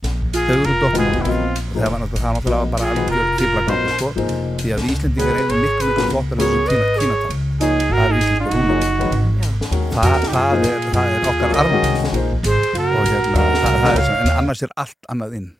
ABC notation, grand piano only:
X:1
M:4/4
L:1/8
Q:"Swing" 1/4=198
K:Bbphr
V:1 name="Grand piano"
z6 [E,A,=CG_c]2 | [G,CFBe] z2 [F,B,EA=c] z4 | [G,CFBe] z2 [E,A,=CG_c] z4 | [G,CFBe] z2 [F,B,EA=c]3 z2 |
z2 [E,A,DGc] z4 [D,G,CFB] | z2 [D,G,CFB] z4 z | z2 [F,B,EAd] z4 z | z [F,B,EAd] z [E,A,DGc] z4 |
[K:Ebdor] [E,A,DGB] z4 [F,B,EAc] z2 | z3 [G,CFBd]2 [E,A,DGA]3 | [F,B,EAc] z6 z | [E,A,DGB] z2 [E,A,DGB] z4 |]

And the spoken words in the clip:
Þau eru dottin út og það var náttúrulega, það náttúrulega bara algjör fýblagangur sko, því að við Íslendingar eigum miklu, miklu flottar heldur sem kínaták sko. Það eru íslensku rúnirnar. Mhm. Já. Og það, það, er, það er okkar arflið og hérna, það, það er svona, en annars er allt annað inn.